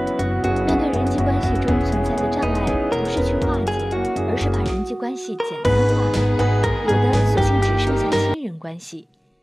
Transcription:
Already playing: string section C#3 E3 F#3 B3, grand piano B3 C#4 E4 F#4, clean electric guitar B4
0.07 closed hi-hat
0.19 upright bass F#1, grand piano B3 C#4 E4 F#4, clean electric guitar F#4, closed hi-hat
0.43 upright bass F#1, grand piano B3 C#4 E4 G#4, clean electric guitar F#4, closed hi-hat
0.56 closed hi-hat
0.68 grand piano B3 C#4 E4 G#4, kick, closed hi-hat
0.93 upright bass F#1, grand piano B3 C#4 E4 F#4, closed hi-hat
1.07 closed hi-hat
1.18 upright bass F#1, grand piano B3 C#4 E4 F#4, closed hi-hat
1.43 upright bass F#1, grand piano B3 C#4 E4 F#4, kick, closed hi-hat
1.55 closed hi-hat
1.67 upright bass E1, grand piano E3 B3 C#4 E4 G#4, string section G#3, kick, closed hi-hat
1.81 closed hi-hat
1.92 grand piano B3 C#4 E4 G#4, closed hi-hat
2.06 closed hi-hat
2.17 upright bass E1, grand piano B3 C#4 E4 G#4, closed hi-hat
2.41 upright bass E1, grand piano B3 C#4 E4 B4, clean electric guitar D#4, closed hi-hat
2.55 closed hi-hat
2.67 grand piano B3 C#4 E4 G#4, kick, closed hi-hat
2.91 upright bass E1, grand piano B3 C#4 E4 G#4, clean electric guitar A#4, closed hi-hat
3.05 closed hi-hat
3.16 upright bass E1, grand piano B3 C#4 E4 B4, closed hi-hat
3.41 upright bass F#1, string section F#3 A#3, grand piano A#3 C#4 E4 F#4, kick, closed hi-hat
3.54 closed hi-hat
3.67 clean electric guitar G#4, closed hi-hat
3.79 closed hi-hat
3.91 grand piano A#3 C#4 E4 F#4, clean electric guitar F#4, closed hi-hat
4.05 closed hi-hat
4.16 upright bass F#1, grand piano A#3 C#4 E4 G#4, closed hi-hat
4.40 upright bass F#1, grand piano A#3 C#4 E4 G#4, closed hi-hat
4.54 closed hi-hat
4.66 kick, snare
5.40 clean electric guitar A#4
5.64 upright bass G#1, grand piano G#2 B3 D#4 G#4 B4, string section D#3 G#3 B3 G#4, clean electric guitar B4, kick, closed hi-hat, crash
5.89 grand piano B3 D#4 G#4 B4, closed hi-hat
6.14 upright bass G#1, grand piano B3 D#4 G#4 B4, snare, closed hi-hat
6.39 upright bass G#1, grand piano B3 D#4 G#4 B4, closed hi-hat
6.63 grand piano B3 D#4 G#4 B4, clean electric guitar A#4, kick, closed hi-hat
6.88 upright bass G#1, grand piano B3 D#4 G#4 B4, clean electric guitar G#4, closed hi-hat
7.13 upright bass G#1, grand piano B3 D#4 G#4 B4, snare, closed hi-hat
7.37 upright bass G1, grand piano G2 A#3 D#4 G4 A#4, string section G3 A#3 G4, clean electric guitar G4, kick, closed hi-hat
7.62 clean electric guitar G4, closed hi-hat
7.87 grand piano A#3 D#4 G4 A#4, closed hi-hat
8.12 upright bass G1, grand piano A#3 D#4 G4 A#4, clean electric guitar A#4, snare, closed hi-hat

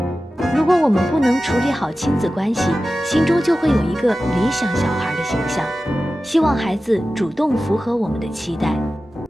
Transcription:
0.39 double bass F2, grand piano F2 C#3 F3 G#3 B3 F4, bandoneon F5 G#5
0.54 bandoneon D#5 F#5
0.69 bandoneon F5 G#5
0.93 double bass F2, grand piano F2 C#3 F3 G#3 B3 F4, bandoneon C#5 F5
1.22 bandoneon F#5 A#5
1.47 double bass F2, grand piano F2 C#3 F3 G#3 B3 F4
2.02 double bass F#1, grand piano F#2 D3 F#3 B3 F#4
2.56 double bass F#1, grand piano F#2 D3 F#3 B3 F#4, bandoneon F#4 C#5
2.70 bandoneon G4 B4
2.83 bandoneon A#4 C#5
3.11 double bass F#1, grand piano F#2 C#3 F#3 A#3 F#4
3.40 bandoneon F#4 A#4
3.64 grand piano C#2 C#3 F#3 A#3 F#4, double bass C#2, bandoneon A#4 D5
3.94 bandoneon A#4 C#5
4.08 bandoneon F#4 B4
4.20 double bass B1, grand piano B1 B2 C#3 F#3 B3 D4
4.73 grand piano F#1 F#2 C#3 F#3 B3 D4, double bass F#1, clarinet C#5
5.03 clarinet F#5
5.29 double bass B1, grand piano B1 B2 C#3 F#3 B3 D4, clarinet E5
5.44 clarinet D5
5.85 double bass F#1, grand piano F#1 F#2 C#3 F#3 B3 D4
6.41 grand piano D2 D3 F#3 A3 F#4, double bass D2
6.96 double bass A1, grand piano A1 A2 D3 F#3 A3 F#4
7.50 double bass G1, grand piano G1 G2 D3 A3 B3 G4
8.05 double bass D2, grand piano D2 D3 A3 B3 G4
8.32 double bass C2
8.41 grand piano B1
8.48 grand piano C2
8.54 grand piano C#2
8.59 double bass D2, grand piano D2 D3 A3 B3 F#4
9.13 double bass A1, grand piano A1 A2 D3 A3 B3 F#4

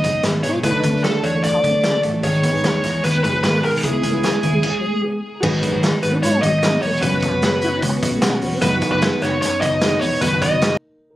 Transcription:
Already playing: clean electric guitar G#2 B3 D#4, lead electric guitar D#5
0.03 fingered electric bass F#1, steel-string acoustic guitar F#3 B3 D#4 G#4, kick, closed hi-hat
0.23 fingered electric bass G#1, clean electric guitar B3, snare, closed hi-hat
0.43 fingered electric bass B1, steel-string acoustic guitar G#2 D#3 F#3 B3 D#4 G#4, lead electric guitar C#5, closed hi-hat
0.62 fingered electric bass D2, steel-string acoustic guitar D3 F#3 A3 D4 A4, lead electric guitar B4, kick, closed hi-hat
0.83 fingered electric bass D2, clean electric guitar A3, kick, closed hi-hat
0.92 steel-string acoustic guitar D3 F#3 A3 D4 A4
1.03 clean electric guitar F#3, lead electric guitar A4, snare, closed hi-hat
1.23 fingered electric bass E2, steel-string acoustic guitar F#3 A3 D4 A4, lead electric guitar C#5, closed hi-hat
1.43 clean electric guitar A3, lead electric guitar D5, kick, closed hi-hat
1.62 fingered electric bass D2, steel-string acoustic guitar F#3 A3 D4 A4, kick, closed hi-hat
1.83 fingered electric bass D2, clean electric guitar A3, snare, closed hi-hat
2.03 fingered electric bass A1, steel-string acoustic guitar D3 F#3 A3 D4 A4, kick, closed hi-hat
2.23 fingered electric bass G#1, steel-string acoustic guitar G#2 D#3 G#3 B3 D#4 G#4, lead electric guitar C#5, kick, closed hi-hat
2.43 clean electric guitar B3, kick, closed hi-hat
2.53 fingered electric bass G#1, steel-string acoustic guitar G#2 D#3 G#3 B3 D#4 G#4
2.63 fingered electric bass D#2, clean electric guitar G#3, snare, closed hi-hat
2.83 fingered electric bass E2, steel-string acoustic guitar G#3 B3 D#4 G#4, kick, snare, closed hi-hat
3.04 fingered electric bass D#2, clean electric guitar B3, lead electric guitar B4, kick, closed hi-hat
3.22 fingered electric bass F#1, steel-string acoustic guitar G#3 B3 D#4 G#4, lead electric guitar B4, kick, closed hi-hat
3.43 fingered electric bass G#1, clean electric guitar B3, lead electric guitar B4, snare, closed hi-hat
3.63 fingered electric bass B1, steel-string acoustic guitar G#2 D#3 G#3 B3 D#4 G#4, lead electric guitar A#4, open hi-hat
3.82 fingered electric bass C#2, steel-string acoustic guitar C#3 G#3 B3 E4 G#4, lead electric guitar G#4, kick, closed hi-hat
4.03 fingered electric bass C#2, clean electric guitar B3, kick, closed hi-hat
4.13 steel-string acoustic guitar C#3 G#3 B3 E4 G#4
4.23 clean electric guitar G#3, snare, closed hi-hat
4.42 fingered electric bass D#2, steel-string acoustic guitar G#3 B3 E4 G#4, kick, closed hi-hat
4.63 kick, crash
5.41 fingered electric bass G#1, steel-string acoustic guitar G#2 D#3 F#3 B3 D#4 G#4, synth keys F#4 G#4 B4, kick, crash
5.63 clean electric guitar F#3, kick, closed hi-hat
5.72 fingered electric bass G#1, steel-string acoustic guitar F#3 B3 D#4 G#4
5.83 clean electric guitar D#4, snare, closed hi-hat
6.02 fingered electric bass G#1, steel-string acoustic guitar F#3 B3 D#4 G#4, lead electric guitar B4, closed hi-hat
6.23 fingered electric bass G#2, clean electric guitar F#3, lead electric guitar C#5, closed hi-hat
6.41 fingered electric bass G#1, steel-string acoustic guitar F#3 B3 D#4 G#4, lead electric guitar D#5, kick, closed hi-hat
6.62 steel-string acoustic guitar F#3 B3 D#4 G#4, snare, closed hi-hat
6.82 fingered electric bass E1, clean electric guitar F#3, lead electric guitar C#5, open hi-hat
7.01 fingered electric bass F#1, steel-string acoustic guitar F#2 C#3 F#3 B3 C#4 F#4, synth keys C#4 F#4 B4, lead electric guitar B4, kick, closed hi-hat
7.22 clean electric guitar B3, kick, closed hi-hat
7.32 fingered electric bass F#1, steel-string acoustic guitar F#3 B3 C#4 F#4
7.42 clean electric guitar F#4, snare, closed hi-hat
7.62 steel-string acoustic guitar F#3 B3 C#4 F#4, closed hi-hat
7.82 fingered electric bass C#2, clean electric guitar B3, kick, closed hi-hat
8.02 fingered electric bass B1, steel-string acoustic guitar F#3 B3 C#4 F#4, kick, closed hi-hat
8.21 fingered electric bass B1, steel-string acoustic guitar F#3 B3 C#4 F#4, synth keys F#5, snare, closed hi-hat
8.42 fingered electric bass E1, clean electric guitar B3, open hi-hat
8.61 fingered electric bass F#1, steel-string acoustic guitar F#2 D#3 F#3 B3 D#4 F#4, synth keys D#4 F#4 B4, lead electric guitar B4, kick, closed hi-hat
8.82 clean electric guitar B3, kick, closed hi-hat
8.91 fingered electric bass F#1, steel-string acoustic guitar F#3 B3 D#4 F#4, lead electric guitar B4
9.02 clean electric guitar F#4, snare, closed hi-hat
9.21 fingered electric bass F#1, steel-string acoustic guitar F#3 B3 D#4 F#4, lead electric guitar C#5, snare, closed hi-hat
9.42 fingered electric bass F#2, clean electric guitar B3, lead electric guitar C#5, closed hi-hat
9.61 fingered electric bass F#1, steel-string acoustic guitar F#3 B3 D#4 F#4, lead electric guitar D#5, kick, closed hi-hat
9.81 steel-string acoustic guitar F#3 B3 D#4 F#4, snare, closed hi-hat
10.01 fingered electric bass E1, clean electric guitar B3, lead electric guitar C#5, open hi-hat
10.21 fingered electric bass F#1, steel-string acoustic guitar F#2 D#3 F#3 B3 D#4 F#4, lead electric guitar B4, kick, closed hi-hat
10.42 clean electric guitar B3, lead electric guitar D#5, kick, closed hi-hat
10.51 fingered electric bass F#1, steel-string acoustic guitar F#3 B3 D#4 F#4
10.62 clean electric guitar F#4, snare, closed hi-hat

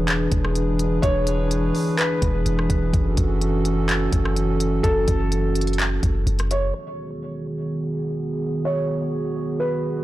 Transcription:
Already playing: 808-style bass E1, analog synth pad E3 D4 G#4 B4
0.08 clap, closed hi-hat
0.32 808-style bass E1, kick, closed hi-hat
0.45 cross-stick
0.55 closed hi-hat
0.79 closed hi-hat
1.02 808-style bass E1, felt piano C#5, kick, closed hi-hat
1.27 closed hi-hat
1.51 closed hi-hat
1.75 open hi-hat
1.98 felt piano B4, clap, closed hi-hat
2.22 808-style bass E1, kick, closed hi-hat
2.46 808-style bass E1, closed hi-hat
2.59 cross-stick
2.70 808-style bass E1, kick, closed hi-hat
2.94 808-style bass F#1, analog synth pad C#4 F#4 A4, kick, closed hi-hat
3.17 808-style bass F#1, kick, closed hi-hat
3.41 closed hi-hat
3.65 closed hi-hat
3.89 clap, closed hi-hat
4.13 808-style bass F#1, kick, closed hi-hat
4.25 cross-stick
4.36 closed hi-hat
4.60 closed hi-hat
4.83 808-style bass F#1, felt piano A4, kick, closed hi-hat
5.08 808-style bass F#1, kick, closed hi-hat
5.32 closed hi-hat
5.55 closed hi-hat
5.61 closed hi-hat
5.67 closed hi-hat
5.73 closed hi-hat
5.79 clap, closed hi-hat
6.03 808-style bass F#1, kick, closed hi-hat
6.27 808-style bass F#1, closed hi-hat
6.39 cross-stick, closed hi-hat
6.51 felt piano C#5, closed hi-hat
6.75 analog synth pad D#3 B3 F#4 G#4
8.65 felt piano C#5
9.60 felt piano B4

